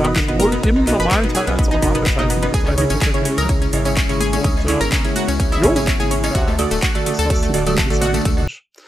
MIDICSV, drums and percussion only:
0, 0, Header, 1, 2, 480
1, 0, Start_track
1, 0, Tempo, 476190
1, 640, Time_signature, 4, 2, 24, 8
1, 8544, End_track
2, 0, Start_track
2, 0, Title_t, "Drums"
2, 43, Note_on_c, 9, 76, 83
2, 46, Note_on_c, 9, 42, 50
2, 144, Note_off_c, 9, 76, 0
2, 147, Note_off_c, 9, 42, 0
2, 160, Note_on_c, 9, 36, 122
2, 160, Note_on_c, 9, 42, 72
2, 160, Note_on_c, 9, 51, 52
2, 161, Note_on_c, 9, 39, 120
2, 261, Note_off_c, 9, 36, 0
2, 261, Note_off_c, 9, 42, 0
2, 261, Note_off_c, 9, 51, 0
2, 262, Note_off_c, 9, 39, 0
2, 286, Note_on_c, 9, 42, 37
2, 387, Note_off_c, 9, 42, 0
2, 400, Note_on_c, 9, 46, 108
2, 400, Note_on_c, 9, 51, 73
2, 401, Note_on_c, 9, 63, 84
2, 501, Note_off_c, 9, 46, 0
2, 501, Note_off_c, 9, 51, 0
2, 501, Note_off_c, 9, 63, 0
2, 526, Note_on_c, 9, 42, 50
2, 527, Note_on_c, 9, 63, 87
2, 530, Note_on_c, 9, 76, 40
2, 627, Note_off_c, 9, 42, 0
2, 628, Note_off_c, 9, 63, 0
2, 631, Note_off_c, 9, 76, 0
2, 639, Note_on_c, 9, 42, 75
2, 639, Note_on_c, 9, 51, 53
2, 640, Note_on_c, 9, 36, 118
2, 740, Note_off_c, 9, 36, 0
2, 740, Note_off_c, 9, 42, 0
2, 740, Note_off_c, 9, 51, 0
2, 768, Note_on_c, 9, 56, 72
2, 869, Note_off_c, 9, 56, 0
2, 879, Note_on_c, 9, 46, 115
2, 879, Note_on_c, 9, 51, 78
2, 881, Note_on_c, 9, 39, 37
2, 980, Note_off_c, 9, 46, 0
2, 980, Note_off_c, 9, 51, 0
2, 982, Note_off_c, 9, 39, 0
2, 1006, Note_on_c, 9, 42, 52
2, 1107, Note_off_c, 9, 42, 0
2, 1118, Note_on_c, 9, 76, 71
2, 1119, Note_on_c, 9, 36, 127
2, 1119, Note_on_c, 9, 42, 80
2, 1119, Note_on_c, 9, 51, 55
2, 1121, Note_on_c, 9, 39, 121
2, 1219, Note_off_c, 9, 76, 0
2, 1220, Note_off_c, 9, 36, 0
2, 1220, Note_off_c, 9, 42, 0
2, 1220, Note_off_c, 9, 51, 0
2, 1221, Note_off_c, 9, 39, 0
2, 1245, Note_on_c, 9, 42, 35
2, 1346, Note_off_c, 9, 42, 0
2, 1355, Note_on_c, 9, 63, 69
2, 1359, Note_on_c, 9, 46, 113
2, 1359, Note_on_c, 9, 51, 79
2, 1456, Note_off_c, 9, 63, 0
2, 1460, Note_off_c, 9, 46, 0
2, 1460, Note_off_c, 9, 51, 0
2, 1486, Note_on_c, 9, 42, 49
2, 1586, Note_off_c, 9, 42, 0
2, 1599, Note_on_c, 9, 36, 127
2, 1599, Note_on_c, 9, 42, 75
2, 1599, Note_on_c, 9, 51, 55
2, 1606, Note_on_c, 9, 76, 44
2, 1607, Note_on_c, 9, 63, 65
2, 1700, Note_off_c, 9, 36, 0
2, 1700, Note_off_c, 9, 42, 0
2, 1700, Note_off_c, 9, 51, 0
2, 1707, Note_off_c, 9, 76, 0
2, 1708, Note_off_c, 9, 63, 0
2, 1726, Note_on_c, 9, 42, 34
2, 1727, Note_on_c, 9, 56, 72
2, 1827, Note_off_c, 9, 42, 0
2, 1828, Note_off_c, 9, 56, 0
2, 1839, Note_on_c, 9, 36, 62
2, 1839, Note_on_c, 9, 46, 110
2, 1839, Note_on_c, 9, 51, 80
2, 1940, Note_off_c, 9, 36, 0
2, 1940, Note_off_c, 9, 46, 0
2, 1940, Note_off_c, 9, 51, 0
2, 1966, Note_on_c, 9, 42, 52
2, 2066, Note_off_c, 9, 42, 0
2, 2079, Note_on_c, 9, 36, 118
2, 2079, Note_on_c, 9, 42, 72
2, 2079, Note_on_c, 9, 51, 52
2, 2081, Note_on_c, 9, 39, 111
2, 2180, Note_off_c, 9, 36, 0
2, 2180, Note_off_c, 9, 42, 0
2, 2180, Note_off_c, 9, 51, 0
2, 2182, Note_off_c, 9, 39, 0
2, 2205, Note_on_c, 9, 42, 36
2, 2207, Note_on_c, 9, 76, 81
2, 2208, Note_on_c, 9, 63, 60
2, 2306, Note_off_c, 9, 42, 0
2, 2308, Note_off_c, 9, 63, 0
2, 2308, Note_off_c, 9, 76, 0
2, 2319, Note_on_c, 9, 46, 111
2, 2319, Note_on_c, 9, 51, 75
2, 2420, Note_off_c, 9, 46, 0
2, 2420, Note_off_c, 9, 51, 0
2, 2446, Note_on_c, 9, 42, 49
2, 2449, Note_on_c, 9, 56, 91
2, 2546, Note_off_c, 9, 42, 0
2, 2550, Note_off_c, 9, 56, 0
2, 2558, Note_on_c, 9, 54, 61
2, 2559, Note_on_c, 9, 36, 119
2, 2559, Note_on_c, 9, 42, 77
2, 2559, Note_on_c, 9, 51, 57
2, 2659, Note_off_c, 9, 54, 0
2, 2660, Note_off_c, 9, 36, 0
2, 2660, Note_off_c, 9, 42, 0
2, 2660, Note_off_c, 9, 51, 0
2, 2679, Note_on_c, 9, 56, 83
2, 2686, Note_on_c, 9, 54, 40
2, 2780, Note_off_c, 9, 56, 0
2, 2787, Note_off_c, 9, 54, 0
2, 2789, Note_on_c, 9, 76, 36
2, 2799, Note_on_c, 9, 46, 109
2, 2799, Note_on_c, 9, 51, 81
2, 2890, Note_off_c, 9, 76, 0
2, 2900, Note_off_c, 9, 46, 0
2, 2900, Note_off_c, 9, 51, 0
2, 2922, Note_on_c, 9, 54, 77
2, 2926, Note_on_c, 9, 42, 53
2, 3023, Note_off_c, 9, 54, 0
2, 3027, Note_off_c, 9, 42, 0
2, 3035, Note_on_c, 9, 54, 61
2, 3040, Note_on_c, 9, 36, 125
2, 3040, Note_on_c, 9, 42, 75
2, 3040, Note_on_c, 9, 51, 58
2, 3041, Note_on_c, 9, 39, 113
2, 3136, Note_off_c, 9, 54, 0
2, 3140, Note_off_c, 9, 36, 0
2, 3140, Note_off_c, 9, 42, 0
2, 3140, Note_off_c, 9, 51, 0
2, 3142, Note_off_c, 9, 39, 0
2, 3166, Note_on_c, 9, 42, 35
2, 3169, Note_on_c, 9, 54, 38
2, 3267, Note_off_c, 9, 42, 0
2, 3270, Note_off_c, 9, 54, 0
2, 3279, Note_on_c, 9, 46, 113
2, 3279, Note_on_c, 9, 51, 84
2, 3380, Note_off_c, 9, 46, 0
2, 3380, Note_off_c, 9, 51, 0
2, 3406, Note_on_c, 9, 42, 51
2, 3406, Note_on_c, 9, 76, 73
2, 3407, Note_on_c, 9, 54, 75
2, 3507, Note_off_c, 9, 42, 0
2, 3507, Note_off_c, 9, 76, 0
2, 3508, Note_off_c, 9, 54, 0
2, 3519, Note_on_c, 9, 42, 79
2, 3519, Note_on_c, 9, 51, 54
2, 3520, Note_on_c, 9, 36, 120
2, 3527, Note_on_c, 9, 54, 70
2, 3620, Note_off_c, 9, 42, 0
2, 3620, Note_off_c, 9, 51, 0
2, 3621, Note_off_c, 9, 36, 0
2, 3627, Note_off_c, 9, 54, 0
2, 3646, Note_on_c, 9, 42, 34
2, 3649, Note_on_c, 9, 54, 41
2, 3746, Note_off_c, 9, 42, 0
2, 3749, Note_off_c, 9, 54, 0
2, 3759, Note_on_c, 9, 46, 108
2, 3759, Note_on_c, 9, 51, 77
2, 3764, Note_on_c, 9, 56, 86
2, 3860, Note_off_c, 9, 46, 0
2, 3860, Note_off_c, 9, 51, 0
2, 3865, Note_off_c, 9, 56, 0
2, 3883, Note_on_c, 9, 54, 74
2, 3886, Note_on_c, 9, 42, 50
2, 3895, Note_on_c, 9, 76, 38
2, 3984, Note_off_c, 9, 54, 0
2, 3987, Note_off_c, 9, 42, 0
2, 3996, Note_off_c, 9, 76, 0
2, 3999, Note_on_c, 9, 42, 73
2, 3999, Note_on_c, 9, 51, 54
2, 4000, Note_on_c, 9, 36, 111
2, 4001, Note_on_c, 9, 39, 112
2, 4002, Note_on_c, 9, 54, 65
2, 4100, Note_off_c, 9, 42, 0
2, 4100, Note_off_c, 9, 51, 0
2, 4101, Note_off_c, 9, 36, 0
2, 4102, Note_off_c, 9, 39, 0
2, 4103, Note_off_c, 9, 54, 0
2, 4126, Note_on_c, 9, 42, 35
2, 4126, Note_on_c, 9, 54, 43
2, 4226, Note_off_c, 9, 54, 0
2, 4227, Note_off_c, 9, 42, 0
2, 4235, Note_on_c, 9, 63, 93
2, 4240, Note_on_c, 9, 46, 103
2, 4240, Note_on_c, 9, 51, 81
2, 4336, Note_off_c, 9, 63, 0
2, 4340, Note_off_c, 9, 46, 0
2, 4340, Note_off_c, 9, 51, 0
2, 4363, Note_on_c, 9, 54, 72
2, 4363, Note_on_c, 9, 63, 87
2, 4366, Note_on_c, 9, 42, 51
2, 4464, Note_off_c, 9, 54, 0
2, 4464, Note_off_c, 9, 63, 0
2, 4467, Note_off_c, 9, 42, 0
2, 4476, Note_on_c, 9, 76, 66
2, 4479, Note_on_c, 9, 42, 79
2, 4479, Note_on_c, 9, 51, 60
2, 4480, Note_on_c, 9, 36, 113
2, 4480, Note_on_c, 9, 54, 60
2, 4576, Note_off_c, 9, 76, 0
2, 4580, Note_off_c, 9, 42, 0
2, 4580, Note_off_c, 9, 51, 0
2, 4581, Note_off_c, 9, 36, 0
2, 4581, Note_off_c, 9, 54, 0
2, 4605, Note_on_c, 9, 54, 39
2, 4610, Note_on_c, 9, 56, 70
2, 4706, Note_off_c, 9, 54, 0
2, 4711, Note_off_c, 9, 56, 0
2, 4719, Note_on_c, 9, 46, 102
2, 4719, Note_on_c, 9, 51, 85
2, 4721, Note_on_c, 9, 39, 35
2, 4820, Note_off_c, 9, 46, 0
2, 4820, Note_off_c, 9, 51, 0
2, 4822, Note_off_c, 9, 39, 0
2, 4846, Note_on_c, 9, 42, 53
2, 4847, Note_on_c, 9, 54, 74
2, 4947, Note_off_c, 9, 42, 0
2, 4948, Note_off_c, 9, 54, 0
2, 4960, Note_on_c, 9, 36, 120
2, 4960, Note_on_c, 9, 42, 79
2, 4960, Note_on_c, 9, 51, 60
2, 4961, Note_on_c, 9, 39, 113
2, 4961, Note_on_c, 9, 54, 68
2, 4961, Note_on_c, 9, 76, 41
2, 5061, Note_off_c, 9, 36, 0
2, 5061, Note_off_c, 9, 42, 0
2, 5061, Note_off_c, 9, 51, 0
2, 5061, Note_off_c, 9, 76, 0
2, 5062, Note_off_c, 9, 39, 0
2, 5062, Note_off_c, 9, 54, 0
2, 5083, Note_on_c, 9, 54, 37
2, 5086, Note_on_c, 9, 42, 36
2, 5184, Note_off_c, 9, 54, 0
2, 5187, Note_off_c, 9, 42, 0
2, 5195, Note_on_c, 9, 63, 66
2, 5200, Note_on_c, 9, 46, 107
2, 5200, Note_on_c, 9, 51, 81
2, 5296, Note_off_c, 9, 63, 0
2, 5300, Note_off_c, 9, 46, 0
2, 5300, Note_off_c, 9, 51, 0
2, 5327, Note_on_c, 9, 42, 53
2, 5327, Note_on_c, 9, 54, 82
2, 5427, Note_off_c, 9, 42, 0
2, 5428, Note_off_c, 9, 54, 0
2, 5435, Note_on_c, 9, 63, 68
2, 5440, Note_on_c, 9, 36, 117
2, 5440, Note_on_c, 9, 42, 81
2, 5440, Note_on_c, 9, 51, 60
2, 5442, Note_on_c, 9, 54, 69
2, 5536, Note_off_c, 9, 63, 0
2, 5541, Note_off_c, 9, 36, 0
2, 5541, Note_off_c, 9, 42, 0
2, 5541, Note_off_c, 9, 51, 0
2, 5543, Note_off_c, 9, 54, 0
2, 5564, Note_on_c, 9, 56, 71
2, 5567, Note_on_c, 9, 42, 34
2, 5568, Note_on_c, 9, 76, 85
2, 5572, Note_on_c, 9, 54, 40
2, 5665, Note_off_c, 9, 56, 0
2, 5668, Note_off_c, 9, 42, 0
2, 5669, Note_off_c, 9, 76, 0
2, 5673, Note_off_c, 9, 54, 0
2, 5680, Note_on_c, 9, 36, 60
2, 5681, Note_on_c, 9, 46, 104
2, 5681, Note_on_c, 9, 51, 84
2, 5781, Note_off_c, 9, 36, 0
2, 5781, Note_off_c, 9, 46, 0
2, 5781, Note_off_c, 9, 51, 0
2, 5807, Note_on_c, 9, 42, 54
2, 5810, Note_on_c, 9, 54, 81
2, 5908, Note_off_c, 9, 42, 0
2, 5911, Note_off_c, 9, 54, 0
2, 5920, Note_on_c, 9, 36, 115
2, 5920, Note_on_c, 9, 42, 80
2, 5920, Note_on_c, 9, 51, 57
2, 5922, Note_on_c, 9, 39, 109
2, 5928, Note_on_c, 9, 54, 65
2, 6021, Note_off_c, 9, 36, 0
2, 6021, Note_off_c, 9, 42, 0
2, 6021, Note_off_c, 9, 51, 0
2, 6023, Note_off_c, 9, 39, 0
2, 6029, Note_off_c, 9, 54, 0
2, 6042, Note_on_c, 9, 76, 39
2, 6046, Note_on_c, 9, 63, 62
2, 6047, Note_on_c, 9, 42, 35
2, 6052, Note_on_c, 9, 54, 37
2, 6143, Note_off_c, 9, 76, 0
2, 6147, Note_off_c, 9, 63, 0
2, 6148, Note_off_c, 9, 42, 0
2, 6153, Note_off_c, 9, 54, 0
2, 6160, Note_on_c, 9, 46, 103
2, 6160, Note_on_c, 9, 51, 82
2, 6260, Note_off_c, 9, 46, 0
2, 6260, Note_off_c, 9, 51, 0
2, 6287, Note_on_c, 9, 42, 55
2, 6289, Note_on_c, 9, 56, 88
2, 6293, Note_on_c, 9, 54, 79
2, 6388, Note_off_c, 9, 42, 0
2, 6390, Note_off_c, 9, 56, 0
2, 6394, Note_off_c, 9, 54, 0
2, 6400, Note_on_c, 9, 36, 111
2, 6400, Note_on_c, 9, 42, 82
2, 6400, Note_on_c, 9, 51, 58
2, 6401, Note_on_c, 9, 54, 62
2, 6501, Note_off_c, 9, 36, 0
2, 6501, Note_off_c, 9, 42, 0
2, 6501, Note_off_c, 9, 51, 0
2, 6502, Note_off_c, 9, 54, 0
2, 6531, Note_on_c, 9, 54, 34
2, 6533, Note_on_c, 9, 56, 70
2, 6632, Note_off_c, 9, 54, 0
2, 6633, Note_off_c, 9, 56, 0
2, 6639, Note_on_c, 9, 76, 80
2, 6640, Note_on_c, 9, 46, 108
2, 6640, Note_on_c, 9, 51, 87
2, 6740, Note_off_c, 9, 76, 0
2, 6741, Note_off_c, 9, 46, 0
2, 6741, Note_off_c, 9, 51, 0
2, 6763, Note_on_c, 9, 54, 79
2, 6767, Note_on_c, 9, 42, 58
2, 6864, Note_off_c, 9, 54, 0
2, 6867, Note_off_c, 9, 42, 0
2, 6876, Note_on_c, 9, 54, 61
2, 6880, Note_on_c, 9, 36, 121
2, 6880, Note_on_c, 9, 42, 83
2, 6880, Note_on_c, 9, 51, 61
2, 6882, Note_on_c, 9, 39, 118
2, 6977, Note_off_c, 9, 54, 0
2, 6981, Note_off_c, 9, 36, 0
2, 6981, Note_off_c, 9, 42, 0
2, 6981, Note_off_c, 9, 51, 0
2, 6982, Note_off_c, 9, 39, 0
2, 7007, Note_on_c, 9, 42, 40
2, 7007, Note_on_c, 9, 54, 36
2, 7108, Note_off_c, 9, 42, 0
2, 7108, Note_off_c, 9, 54, 0
2, 7120, Note_on_c, 9, 46, 108
2, 7120, Note_on_c, 9, 51, 88
2, 7125, Note_on_c, 9, 76, 38
2, 7221, Note_off_c, 9, 46, 0
2, 7221, Note_off_c, 9, 51, 0
2, 7226, Note_off_c, 9, 76, 0
2, 7247, Note_on_c, 9, 42, 53
2, 7247, Note_on_c, 9, 54, 84
2, 7347, Note_off_c, 9, 42, 0
2, 7347, Note_off_c, 9, 54, 0
2, 7358, Note_on_c, 9, 54, 72
2, 7360, Note_on_c, 9, 36, 111
2, 7360, Note_on_c, 9, 42, 82
2, 7360, Note_on_c, 9, 51, 61
2, 7459, Note_off_c, 9, 54, 0
2, 7461, Note_off_c, 9, 36, 0
2, 7461, Note_off_c, 9, 42, 0
2, 7461, Note_off_c, 9, 51, 0
2, 7487, Note_on_c, 9, 42, 39
2, 7489, Note_on_c, 9, 54, 39
2, 7587, Note_off_c, 9, 42, 0
2, 7590, Note_off_c, 9, 54, 0
2, 7599, Note_on_c, 9, 56, 78
2, 7600, Note_on_c, 9, 46, 101
2, 7600, Note_on_c, 9, 51, 87
2, 7700, Note_off_c, 9, 56, 0
2, 7701, Note_off_c, 9, 46, 0
2, 7701, Note_off_c, 9, 51, 0
2, 7727, Note_on_c, 9, 42, 57
2, 7728, Note_on_c, 9, 76, 72
2, 7729, Note_on_c, 9, 54, 70
2, 7827, Note_off_c, 9, 42, 0
2, 7829, Note_off_c, 9, 76, 0
2, 7830, Note_off_c, 9, 54, 0
2, 7838, Note_on_c, 9, 54, 66
2, 7840, Note_on_c, 9, 36, 113
2, 7840, Note_on_c, 9, 42, 82
2, 7840, Note_on_c, 9, 51, 57
2, 7842, Note_on_c, 9, 39, 113
2, 7939, Note_off_c, 9, 54, 0
2, 7941, Note_off_c, 9, 36, 0
2, 7941, Note_off_c, 9, 42, 0
2, 7941, Note_off_c, 9, 51, 0
2, 7942, Note_off_c, 9, 39, 0
2, 7965, Note_on_c, 9, 54, 40
2, 7967, Note_on_c, 9, 42, 40
2, 8066, Note_off_c, 9, 54, 0
2, 8067, Note_off_c, 9, 42, 0
2, 8080, Note_on_c, 9, 46, 99
2, 8080, Note_on_c, 9, 51, 84
2, 8082, Note_on_c, 9, 63, 86
2, 8181, Note_off_c, 9, 46, 0
2, 8181, Note_off_c, 9, 51, 0
2, 8182, Note_off_c, 9, 63, 0
2, 8206, Note_on_c, 9, 63, 97
2, 8207, Note_on_c, 9, 42, 57
2, 8207, Note_on_c, 9, 54, 80
2, 8208, Note_on_c, 9, 76, 37
2, 8307, Note_off_c, 9, 63, 0
2, 8308, Note_off_c, 9, 42, 0
2, 8308, Note_off_c, 9, 54, 0
2, 8309, Note_off_c, 9, 76, 0
2, 8319, Note_on_c, 9, 42, 83
2, 8319, Note_on_c, 9, 51, 58
2, 8319, Note_on_c, 9, 54, 63
2, 8320, Note_on_c, 9, 36, 117
2, 8420, Note_off_c, 9, 42, 0
2, 8420, Note_off_c, 9, 51, 0
2, 8420, Note_off_c, 9, 54, 0
2, 8421, Note_off_c, 9, 36, 0
2, 8438, Note_on_c, 9, 56, 77
2, 8446, Note_on_c, 9, 54, 36
2, 8539, Note_off_c, 9, 56, 0
2, 8544, Note_off_c, 9, 54, 0
2, 8544, End_track
0, 0, End_of_file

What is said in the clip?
Da haben wir sowohl im normalen Teil als auch im Hardware-Teil viel über 3D-Drucker geredet. Und ähm, jo, da ist was zu tun, designtechnisch.